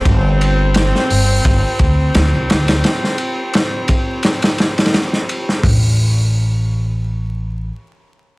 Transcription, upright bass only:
X:1
M:4/4
L:1/16
Q:"Swing 16ths" 1/4=86
K:Gmix
V:1 name="Upright bass" clef=bass
G,,,4- G,,, z G,,,2 G,,, z D,,2 D,, C,, D,,2 | z16 | A,,,12 z4 |]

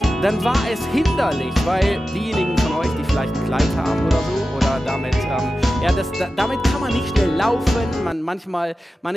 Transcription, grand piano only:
X:1
M:4/4
L:1/8
Q:1/4=118
K:G#phr
V:1 name="Grand piano"
[B,EF] [B,EG] [B,EG] [B,EF] [B,EF] [B,EF] [B,EG] [B,DF]- | [B,DF] [B,DF] [B,DG] [B,DA] [CEA] [CEF] [CEA] [CEA] | [B,DG] [B,DB] [B,DG] [B,DG] [B,DG] [B,DB] [B,DG] [CFA]- | [CFA] [CFA] [CFB] [CFA] [CFA] [CFA] [CFA] [CFG] |]
V:2 name="Grand piano" clef=bass
E,3 z4 D,- | D,2 z2 A,,3 z | G,,3 z4 z | z8 |]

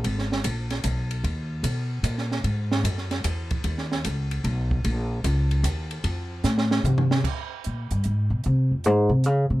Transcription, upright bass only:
X:1
M:3/4
L:1/8
Q:"Swing" 1/4=150
K:G#dor
V:1 name="Upright bass" clef=bass
G,,,2 A,,,2 B,,,2 | D,,2 B,,2 A,,2 | G,,2 F,,2 =E,,2 | D,,2 C,,2 B,,,2 |
A,,,2 C,,2 D,,2 | =F,,2 =A,,2 =C,2 | [K:Bbdor] z2 B,, G,, A,, _C, | C, F,, A,, C, D, C, |]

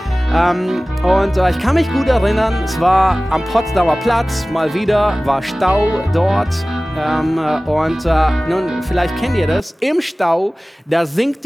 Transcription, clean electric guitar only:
X:1
M:4/4
L:1/16
Q:"Swing" 1/4=150
K:Em
V:1 name="Clean electric guitar"
z2 [B,^DFB] z3 [B,DFB] z3 [B,DFB] z3 [B,DFB] z | z2 [B,EGB] z3 [B,EGB] z3 [B,EGB] z3 [B,EGB] z | z2 [A,CEA] z3 [A,CEA] z3 [A,CEA] z3 [A,CEA] z | z2 [F,B,^DA] z3 [F,B,DA] z3 [F,B,DA] z3 [F,B,DA] z |
z2 [B,EGB] z3 [B,EGB] z3 [B,EGB] z3 [B,EGB] z | z2 [B,^DFB] z3 [B,DFB] z3 [B,DFB] z3 [B,DFB] z |]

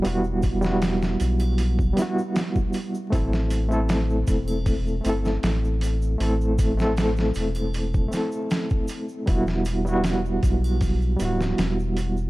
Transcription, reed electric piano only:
X:1
M:4/4
L:1/16
Q:1/4=78
K:Em
V:1 name="Reed electric piano"
[G,B,EF]3 [G,B,EF] z6 [G,B,EF]6 | [A,CEA]3 [A,CEA] z6 [A,CEA]6 | [A,CEA]3 [A,CEA] z6 [A,CEA]6 | [G,B,EF]3 [G,B,EF] z6 [G,B,EF]6 |]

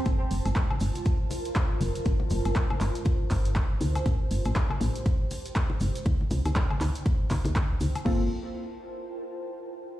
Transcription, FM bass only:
X:1
M:4/4
L:1/16
Q:"Swing 16ths" 1/4=120
K:Gdor
V:1 name="FM bass" clef=bass
G,,, z F,,, G,,, z2 G,,, z6 z F,,, z | G,,, z F,,, G,,, z2 G,,, z3 G,,,3 z D,, z | A,,, z G,,, A,,, z2 A,,, z6 z G,,, z | D,, z C,, D,, z2 D,, z3 D,, D,,2 z D,, z |
G,,,2 z12 z2 |]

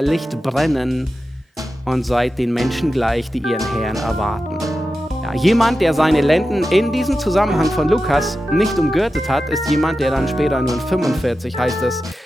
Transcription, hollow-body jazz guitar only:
X:1
M:4/4
L:1/8
Q:"Swing" 1/4=119
K:Fmix
V:1 name="Hollow-body jazz guitar"
[E,A,D] z6 z | z2 [D,A,CF] z4 [E,A,D] | z2 [E,A,D] z4 [D,A,C_G] | [D,A,^F]3 z2 [D,A,CF] z2 |
[F,B,D]4- [F,B,D] z3 | [_G,B,E] z2 [E,A,C] z4 |]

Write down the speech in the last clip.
Licht brennen und seid den Menschen gleich, die ihren Herrn erwarten. Ja, jemand, der seine Lenden in diesem Zusammenhang von Lukas nicht umgürtet hat, ist jemand, der dann später nur in 45 heißt es,